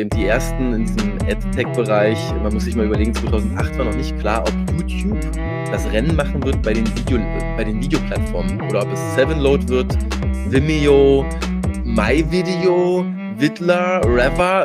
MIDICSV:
0, 0, Header, 1, 5, 480
1, 0, Start_track
1, 0, Key_signature, 1, "minor"
1, 0, Tempo, 434783
1, 129, Time_signature, 4, 2, 24, 8
1, 15901, End_track
2, 0, Start_track
2, 0, Title_t, "String section"
2, 0, Program_c, 0, 48
2, 15488, Note_on_c, 0, 52, 87
2, 15488, Note_on_c, 0, 59, 79
2, 15488, Note_on_c, 0, 67, 96
2, 15901, Note_off_c, 0, 52, 0
2, 15901, Note_off_c, 0, 59, 0
2, 15901, Note_off_c, 0, 67, 0
2, 15901, End_track
3, 0, Start_track
3, 0, Title_t, "Cello"
3, 0, Program_c, 1, 42
3, 129, Note_on_c, 1, 52, 102
3, 806, Note_off_c, 1, 52, 0
3, 849, Note_on_c, 1, 54, 77
3, 1067, Note_off_c, 1, 54, 0
3, 1089, Note_on_c, 1, 55, 92
3, 1307, Note_off_c, 1, 55, 0
3, 1329, Note_on_c, 1, 57, 81
3, 1547, Note_off_c, 1, 57, 0
3, 1571, Note_on_c, 1, 55, 89
3, 1788, Note_off_c, 1, 55, 0
3, 1809, Note_on_c, 1, 52, 84
3, 2027, Note_off_c, 1, 52, 0
3, 2048, Note_on_c, 1, 52, 116
3, 2725, Note_off_c, 1, 52, 0
3, 2770, Note_on_c, 1, 54, 85
3, 2988, Note_off_c, 1, 54, 0
3, 3007, Note_on_c, 1, 55, 95
3, 3226, Note_off_c, 1, 55, 0
3, 3248, Note_on_c, 1, 57, 74
3, 3466, Note_off_c, 1, 57, 0
3, 3487, Note_on_c, 1, 55, 85
3, 3939, Note_off_c, 1, 55, 0
3, 3970, Note_on_c, 1, 51, 104
3, 4646, Note_off_c, 1, 51, 0
3, 4688, Note_on_c, 1, 52, 75
3, 4907, Note_off_c, 1, 52, 0
3, 4928, Note_on_c, 1, 54, 89
3, 5147, Note_off_c, 1, 54, 0
3, 5168, Note_on_c, 1, 55, 77
3, 5387, Note_off_c, 1, 55, 0
3, 5410, Note_on_c, 1, 54, 89
3, 5628, Note_off_c, 1, 54, 0
3, 5648, Note_on_c, 1, 51, 83
3, 5867, Note_off_c, 1, 51, 0
3, 5890, Note_on_c, 1, 52, 105
3, 6566, Note_off_c, 1, 52, 0
3, 6611, Note_on_c, 1, 54, 85
3, 6828, Note_off_c, 1, 54, 0
3, 6849, Note_on_c, 1, 55, 82
3, 7067, Note_off_c, 1, 55, 0
3, 7090, Note_on_c, 1, 57, 71
3, 7307, Note_off_c, 1, 57, 0
3, 7331, Note_on_c, 1, 55, 86
3, 7781, Note_off_c, 1, 55, 0
3, 7810, Note_on_c, 1, 52, 99
3, 8486, Note_off_c, 1, 52, 0
3, 8530, Note_on_c, 1, 54, 78
3, 8748, Note_off_c, 1, 54, 0
3, 8768, Note_on_c, 1, 55, 89
3, 8987, Note_off_c, 1, 55, 0
3, 9008, Note_on_c, 1, 57, 84
3, 9227, Note_off_c, 1, 57, 0
3, 9250, Note_on_c, 1, 55, 95
3, 9468, Note_off_c, 1, 55, 0
3, 9488, Note_on_c, 1, 52, 87
3, 9706, Note_off_c, 1, 52, 0
3, 9728, Note_on_c, 1, 52, 122
3, 10405, Note_off_c, 1, 52, 0
3, 10450, Note_on_c, 1, 54, 87
3, 10668, Note_off_c, 1, 54, 0
3, 10687, Note_on_c, 1, 55, 92
3, 10906, Note_off_c, 1, 55, 0
3, 10929, Note_on_c, 1, 57, 72
3, 11147, Note_off_c, 1, 57, 0
3, 11168, Note_on_c, 1, 55, 85
3, 11620, Note_off_c, 1, 55, 0
3, 11650, Note_on_c, 1, 51, 104
3, 12326, Note_off_c, 1, 51, 0
3, 12369, Note_on_c, 1, 52, 79
3, 12587, Note_off_c, 1, 52, 0
3, 12609, Note_on_c, 1, 54, 89
3, 12827, Note_off_c, 1, 54, 0
3, 12849, Note_on_c, 1, 55, 78
3, 13067, Note_off_c, 1, 55, 0
3, 13090, Note_on_c, 1, 54, 93
3, 13308, Note_off_c, 1, 54, 0
3, 13329, Note_on_c, 1, 51, 84
3, 13547, Note_off_c, 1, 51, 0
3, 13570, Note_on_c, 1, 52, 103
3, 14246, Note_off_c, 1, 52, 0
3, 14289, Note_on_c, 1, 54, 85
3, 14507, Note_off_c, 1, 54, 0
3, 14528, Note_on_c, 1, 55, 81
3, 14746, Note_off_c, 1, 55, 0
3, 14769, Note_on_c, 1, 57, 71
3, 14987, Note_off_c, 1, 57, 0
3, 15009, Note_on_c, 1, 55, 81
3, 15460, Note_off_c, 1, 55, 0
3, 15489, Note_on_c, 1, 52, 104
3, 15901, Note_off_c, 1, 52, 0
3, 15901, End_track
4, 0, Start_track
4, 0, Title_t, "808-style bass"
4, 0, Program_c, 2, 38
4, 129, Note_on_c, 2, 28, 112
4, 1285, Note_off_c, 2, 28, 0
4, 1329, Note_on_c, 2, 28, 111
4, 1689, Note_on_c, 2, 47, 99
4, 1705, Note_off_c, 2, 28, 0
4, 1803, Note_off_c, 2, 47, 0
4, 1808, Note_on_c, 2, 48, 103
4, 2288, Note_on_c, 2, 43, 98
4, 2305, Note_off_c, 2, 48, 0
4, 2408, Note_on_c, 2, 48, 101
4, 2425, Note_off_c, 2, 43, 0
4, 2523, Note_off_c, 2, 48, 0
4, 2528, Note_on_c, 2, 36, 108
4, 2888, Note_on_c, 2, 39, 100
4, 2905, Note_off_c, 2, 36, 0
4, 3069, Note_on_c, 2, 36, 99
4, 3085, Note_off_c, 2, 39, 0
4, 3240, Note_off_c, 2, 36, 0
4, 3249, Note_on_c, 2, 36, 106
4, 3594, Note_off_c, 2, 36, 0
4, 3608, Note_on_c, 2, 36, 108
4, 3848, Note_on_c, 2, 43, 97
4, 3865, Note_off_c, 2, 36, 0
4, 3963, Note_off_c, 2, 43, 0
4, 3969, Note_on_c, 2, 35, 106
4, 5124, Note_off_c, 2, 35, 0
4, 5169, Note_on_c, 2, 35, 107
4, 5630, Note_off_c, 2, 35, 0
4, 5649, Note_on_c, 2, 33, 104
4, 6009, Note_on_c, 2, 48, 95
4, 6025, Note_off_c, 2, 33, 0
4, 6351, Note_off_c, 2, 48, 0
4, 6369, Note_on_c, 2, 33, 112
4, 6714, Note_off_c, 2, 33, 0
4, 6729, Note_on_c, 2, 33, 110
4, 6970, Note_on_c, 2, 40, 99
4, 6986, Note_off_c, 2, 33, 0
4, 7083, Note_off_c, 2, 40, 0
4, 7090, Note_on_c, 2, 40, 106
4, 7204, Note_off_c, 2, 40, 0
4, 7209, Note_on_c, 2, 31, 99
4, 7785, Note_off_c, 2, 31, 0
4, 7809, Note_on_c, 2, 28, 108
4, 8965, Note_off_c, 2, 28, 0
4, 9009, Note_on_c, 2, 28, 108
4, 9369, Note_on_c, 2, 47, 99
4, 9385, Note_off_c, 2, 28, 0
4, 9483, Note_off_c, 2, 47, 0
4, 9489, Note_on_c, 2, 48, 107
4, 9968, Note_on_c, 2, 43, 98
4, 9985, Note_off_c, 2, 48, 0
4, 10088, Note_on_c, 2, 48, 101
4, 10105, Note_off_c, 2, 43, 0
4, 10203, Note_off_c, 2, 48, 0
4, 10209, Note_on_c, 2, 36, 112
4, 10569, Note_on_c, 2, 39, 100
4, 10585, Note_off_c, 2, 36, 0
4, 10749, Note_on_c, 2, 36, 97
4, 10765, Note_off_c, 2, 39, 0
4, 10920, Note_off_c, 2, 36, 0
4, 10929, Note_on_c, 2, 36, 105
4, 11274, Note_off_c, 2, 36, 0
4, 11288, Note_on_c, 2, 36, 103
4, 11529, Note_on_c, 2, 43, 99
4, 11545, Note_off_c, 2, 36, 0
4, 11643, Note_off_c, 2, 43, 0
4, 11649, Note_on_c, 2, 35, 107
4, 12805, Note_off_c, 2, 35, 0
4, 12849, Note_on_c, 2, 35, 105
4, 13310, Note_off_c, 2, 35, 0
4, 13329, Note_on_c, 2, 33, 101
4, 13569, Note_off_c, 2, 33, 0
4, 15489, Note_on_c, 2, 28, 108
4, 15901, Note_off_c, 2, 28, 0
4, 15901, End_track
5, 0, Start_track
5, 0, Title_t, "Drums"
5, 128, Note_on_c, 9, 42, 83
5, 129, Note_on_c, 9, 36, 116
5, 239, Note_off_c, 9, 36, 0
5, 239, Note_off_c, 9, 42, 0
5, 489, Note_on_c, 9, 42, 69
5, 599, Note_off_c, 9, 42, 0
5, 967, Note_on_c, 9, 42, 84
5, 1077, Note_off_c, 9, 42, 0
5, 1089, Note_on_c, 9, 38, 114
5, 1089, Note_on_c, 9, 39, 90
5, 1199, Note_off_c, 9, 39, 0
5, 1200, Note_off_c, 9, 38, 0
5, 1322, Note_on_c, 9, 42, 81
5, 1329, Note_on_c, 9, 36, 97
5, 1433, Note_off_c, 9, 42, 0
5, 1439, Note_off_c, 9, 36, 0
5, 1443, Note_on_c, 9, 42, 71
5, 1554, Note_off_c, 9, 42, 0
5, 1687, Note_on_c, 9, 42, 74
5, 1798, Note_off_c, 9, 42, 0
5, 1924, Note_on_c, 9, 42, 81
5, 2035, Note_off_c, 9, 42, 0
5, 2048, Note_on_c, 9, 42, 83
5, 2159, Note_off_c, 9, 42, 0
5, 2409, Note_on_c, 9, 42, 76
5, 2519, Note_off_c, 9, 42, 0
5, 2770, Note_on_c, 9, 42, 53
5, 2881, Note_off_c, 9, 42, 0
5, 3002, Note_on_c, 9, 42, 83
5, 3113, Note_off_c, 9, 42, 0
5, 3249, Note_on_c, 9, 36, 97
5, 3359, Note_off_c, 9, 36, 0
5, 3363, Note_on_c, 9, 42, 71
5, 3474, Note_off_c, 9, 42, 0
5, 3488, Note_on_c, 9, 39, 94
5, 3489, Note_on_c, 9, 38, 121
5, 3598, Note_off_c, 9, 39, 0
5, 3599, Note_off_c, 9, 38, 0
5, 3608, Note_on_c, 9, 36, 99
5, 3718, Note_off_c, 9, 36, 0
5, 3732, Note_on_c, 9, 46, 55
5, 3842, Note_off_c, 9, 46, 0
5, 3969, Note_on_c, 9, 36, 115
5, 3969, Note_on_c, 9, 42, 83
5, 4079, Note_off_c, 9, 36, 0
5, 4079, Note_off_c, 9, 42, 0
5, 4328, Note_on_c, 9, 42, 69
5, 4439, Note_off_c, 9, 42, 0
5, 4807, Note_on_c, 9, 42, 81
5, 4917, Note_off_c, 9, 42, 0
5, 4929, Note_on_c, 9, 39, 91
5, 4930, Note_on_c, 9, 38, 114
5, 5039, Note_off_c, 9, 39, 0
5, 5040, Note_off_c, 9, 38, 0
5, 5163, Note_on_c, 9, 42, 81
5, 5169, Note_on_c, 9, 36, 99
5, 5273, Note_off_c, 9, 42, 0
5, 5280, Note_off_c, 9, 36, 0
5, 5283, Note_on_c, 9, 42, 74
5, 5394, Note_off_c, 9, 42, 0
5, 5527, Note_on_c, 9, 42, 75
5, 5638, Note_off_c, 9, 42, 0
5, 5764, Note_on_c, 9, 42, 83
5, 5875, Note_off_c, 9, 42, 0
5, 5889, Note_on_c, 9, 42, 84
5, 5999, Note_off_c, 9, 42, 0
5, 6249, Note_on_c, 9, 42, 73
5, 6359, Note_off_c, 9, 42, 0
5, 6609, Note_on_c, 9, 42, 33
5, 6720, Note_off_c, 9, 42, 0
5, 6729, Note_on_c, 9, 36, 103
5, 6729, Note_on_c, 9, 42, 56
5, 6839, Note_off_c, 9, 36, 0
5, 6840, Note_off_c, 9, 42, 0
5, 6843, Note_on_c, 9, 42, 86
5, 6954, Note_off_c, 9, 42, 0
5, 7090, Note_on_c, 9, 36, 98
5, 7200, Note_off_c, 9, 36, 0
5, 7204, Note_on_c, 9, 42, 72
5, 7209, Note_on_c, 9, 36, 95
5, 7315, Note_off_c, 9, 42, 0
5, 7320, Note_off_c, 9, 36, 0
5, 7329, Note_on_c, 9, 38, 59
5, 7440, Note_off_c, 9, 38, 0
5, 7449, Note_on_c, 9, 38, 66
5, 7560, Note_off_c, 9, 38, 0
5, 7569, Note_on_c, 9, 38, 89
5, 7572, Note_on_c, 9, 46, 54
5, 7680, Note_off_c, 9, 38, 0
5, 7683, Note_off_c, 9, 46, 0
5, 7689, Note_on_c, 9, 38, 93
5, 7800, Note_off_c, 9, 38, 0
5, 7809, Note_on_c, 9, 36, 117
5, 7809, Note_on_c, 9, 42, 85
5, 7920, Note_off_c, 9, 36, 0
5, 7920, Note_off_c, 9, 42, 0
5, 8169, Note_on_c, 9, 42, 70
5, 8279, Note_off_c, 9, 42, 0
5, 8647, Note_on_c, 9, 42, 86
5, 8757, Note_off_c, 9, 42, 0
5, 8769, Note_on_c, 9, 39, 91
5, 8770, Note_on_c, 9, 38, 114
5, 8879, Note_off_c, 9, 39, 0
5, 8880, Note_off_c, 9, 38, 0
5, 9003, Note_on_c, 9, 42, 80
5, 9009, Note_on_c, 9, 36, 98
5, 9113, Note_off_c, 9, 42, 0
5, 9120, Note_off_c, 9, 36, 0
5, 9123, Note_on_c, 9, 42, 74
5, 9234, Note_off_c, 9, 42, 0
5, 9367, Note_on_c, 9, 42, 76
5, 9478, Note_off_c, 9, 42, 0
5, 9604, Note_on_c, 9, 42, 83
5, 9715, Note_off_c, 9, 42, 0
5, 9729, Note_on_c, 9, 42, 81
5, 9839, Note_off_c, 9, 42, 0
5, 10089, Note_on_c, 9, 42, 71
5, 10199, Note_off_c, 9, 42, 0
5, 10450, Note_on_c, 9, 42, 53
5, 10561, Note_off_c, 9, 42, 0
5, 10683, Note_on_c, 9, 42, 85
5, 10794, Note_off_c, 9, 42, 0
5, 10929, Note_on_c, 9, 36, 98
5, 11040, Note_off_c, 9, 36, 0
5, 11044, Note_on_c, 9, 42, 73
5, 11154, Note_off_c, 9, 42, 0
5, 11169, Note_on_c, 9, 39, 91
5, 11170, Note_on_c, 9, 38, 119
5, 11279, Note_off_c, 9, 39, 0
5, 11280, Note_off_c, 9, 38, 0
5, 11288, Note_on_c, 9, 36, 95
5, 11399, Note_off_c, 9, 36, 0
5, 11412, Note_on_c, 9, 46, 54
5, 11522, Note_off_c, 9, 46, 0
5, 11649, Note_on_c, 9, 36, 115
5, 11649, Note_on_c, 9, 42, 84
5, 11759, Note_off_c, 9, 42, 0
5, 11760, Note_off_c, 9, 36, 0
5, 12009, Note_on_c, 9, 42, 68
5, 12119, Note_off_c, 9, 42, 0
5, 12487, Note_on_c, 9, 42, 84
5, 12598, Note_off_c, 9, 42, 0
5, 12609, Note_on_c, 9, 39, 89
5, 12610, Note_on_c, 9, 38, 116
5, 12719, Note_off_c, 9, 39, 0
5, 12720, Note_off_c, 9, 38, 0
5, 12843, Note_on_c, 9, 42, 83
5, 12849, Note_on_c, 9, 36, 98
5, 12953, Note_off_c, 9, 42, 0
5, 12960, Note_off_c, 9, 36, 0
5, 12964, Note_on_c, 9, 42, 74
5, 13074, Note_off_c, 9, 42, 0
5, 13207, Note_on_c, 9, 42, 75
5, 13318, Note_off_c, 9, 42, 0
5, 13445, Note_on_c, 9, 42, 83
5, 13555, Note_off_c, 9, 42, 0
5, 15488, Note_on_c, 9, 42, 86
5, 15489, Note_on_c, 9, 36, 114
5, 15599, Note_off_c, 9, 36, 0
5, 15599, Note_off_c, 9, 42, 0
5, 15848, Note_on_c, 9, 42, 70
5, 15901, Note_off_c, 9, 42, 0
5, 15901, End_track
0, 0, End_of_file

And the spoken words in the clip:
eben die Ersten in diesem AdTech-Bereich. Man muss sich mal überlegen, 2008 war noch nicht klar, ob YouTube das Rennen machen wird bei den, Video, bei den Videoplattformen oder ob es Sevenload wird, Vimeo, MyVideo, Vidler, Reva.